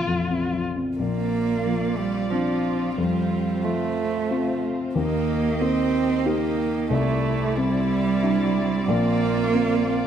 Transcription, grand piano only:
Already playing: A#1 E3 F3 C4
0.07 F2
0.30 C4
0.53 F3
0.76 C4
0.99 A#1
1.65 F3
2.32 C4 D4
2.98 F2
3.64 F3
4.30 C4 F4
4.95 D#2
5.61 A#3
6.26 D#4 G4
6.90 C2
7.57 C4
8.23 D4 E4
8.88 A#1
9.53 C4

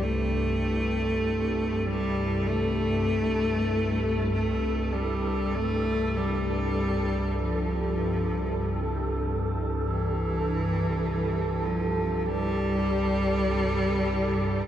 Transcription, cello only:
0.03 A3
1.86 G3
2.47 A3
4.33 A3
4.93 G3
5.55 A3
6.17 G3
7.39 F3
9.83 E3
11.64 F3
12.26 G3

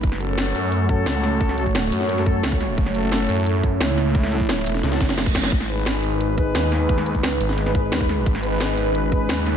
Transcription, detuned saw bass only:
0.03 F#1
0.55 F#2
1.06 C#2
1.92 F#2
2.43 C#2
2.78 F#1
3.29 F#2
3.81 C#2
4.66 E1
4.83 C#2
5.01 F#1
5.35 F#1
5.52 G#1
6.03 G#1
6.55 D#2
7.15 D2
7.41 G#1
7.92 D#2
8.26 G#1
8.78 G#1
9.29 D#2

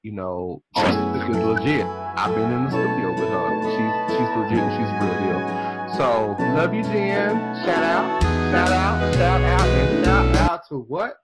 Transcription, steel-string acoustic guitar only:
0.87 F#3 E4 A4 B4
1.33 F#3 E4 A4 B4
1.79 F#3 E4 A4 B4
2.25 F#3 E4 A4 B4
2.71 B3 E4 A4 C#5
3.17 B3 E4 A4 C#5
3.62 B3 E4 A4 C#5
4.08 B3 E4 A4 C#5
4.55 G#3 D#4 F#4 B4
5.01 G#3 D#4 F#4 B4
5.47 G#3 D#4 F#4 B4
5.93 G#3 D#4 F#4 B4
6.38 B2 A3 C#4 E4
6.83 B2 A3 C#4 E4
7.29 B2 A3 C#4 E4
7.76 B2 A3 C#4 E4
8.20 E3 G#3 D#4 F#4
8.67 E3 G#3 D#4 F#4
9.13 E3 G#3 D#4 F#4
9.60 E3 G#3 D#4 F#4
10.04 B2 A3 D4 E4

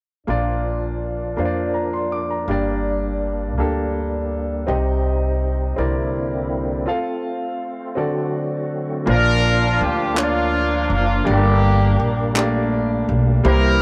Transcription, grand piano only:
0.27 A#2 A#3 D4 F4 D5
1.37 A#3 D4 F4 C5
1.45 D5
1.74 A#5
1.93 C6
2.12 D6
2.30 A#5
2.48 G2 A#3 D4 G4 D5
3.58 A#3 D4 G4 A4
4.67 C3 C4 D#4 G4 D#5
5.76 C3 C4 E4 A#4 D5
6.86 C4 F4 A4 F5
7.95 D3 C4 F#4 A4 D5
9.06 A#2 A#3 D4 F4 C5
9.15 D5
10.15 A#3 D4 F4 C#5
10.23 D5
11.24 G2 A#3 D4 G4 D5
12.34 A3 D4 G4 D5
12.41 A#3
13.44 C3 A#3 E4 G4 C5

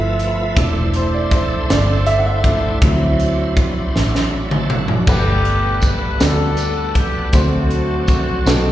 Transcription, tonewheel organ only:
Already playing: F3 A3 E4 B4
0.58 A3 D4 E4 C5
2.82 F#3 D4 E4 C5
4.49 C5 A5
4.70 A4 F#5
4.90 F#4 D5
5.07 G3 B3 A4 F#5
7.35 F#3 C4 D4 A4
8.47 B2 G3 D#4 A4

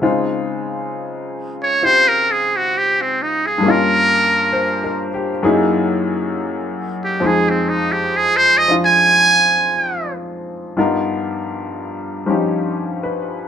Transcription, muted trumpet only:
1.63 C#5
1.85 C5
2.08 A#4
2.31 G#4
2.56 F#4
2.78 G4
3.01 C4
3.22 D#4
3.46 G#4
3.70 A#4
7.05 G4
7.27 G#4
7.50 C4
7.69 D#4
7.92 G4
8.17 G#4
8.36 C5
8.58 D#5
8.85 G#5

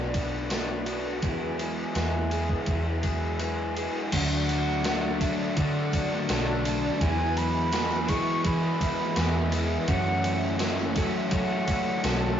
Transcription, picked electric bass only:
Already playing: B1
1.23 E2
1.96 E2
2.67 E2
4.13 D2
5.57 D3
6.30 B1
7.01 E2
8.45 E3
9.17 E2
9.88 F#2
11.32 F#3
12.04 B1

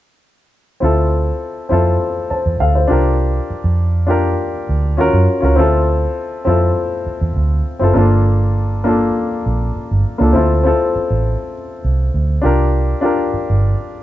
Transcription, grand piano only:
0.80 C4 E4 F4
0.84 A4
1.69 C4 E4 F4 A4
2.30 C5 A5
2.60 A4 F5
2.75 E4 C5
2.88 D4 F4 G4
2.92 A#4
4.07 D4 F4 G4 A#4
4.97 C#4 F4 F#4 A#4
5.41 C#4 F4 F#4
5.45 A#4
5.55 C4 E4 F4
5.60 A4
6.45 C4 E4 F4 A4
7.79 C4 E4 F4
7.84 A4
7.94 A#3 D4 F4 A4
8.84 A#3 D4 F4 A4
10.18 A#3 D4 F4 A4
10.33 C4 E4 F4 A4
10.63 C4 E4 F4 A4
12.42 D4 F4 G4 A#4
13.01 D4 F4 G4 A#4

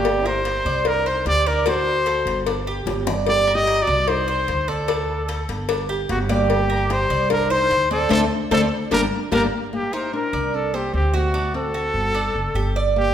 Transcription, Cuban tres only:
Already playing: D5
0.26 A#4
0.66 D5
1.06 C5
1.46 D5
1.67 D4
2.07 A4
2.47 D4
2.67 G4
3.07 D5
3.47 A#4
3.87 D5
4.28 C5
4.68 D5
4.88 D4
5.28 A4
5.69 D4
5.89 G4
6.29 D5
6.70 A#4
7.10 D5
7.50 C5
7.91 D5
8.10 A4 C5 D5
8.51 A4 C5 D5
8.92 D4 G4 A#4
9.32 D4 G4 A#4
9.93 A#4
10.33 D5
10.74 C5
11.14 F#4
11.34 D4
11.74 F#4
12.15 D4
12.55 G4
12.76 D5

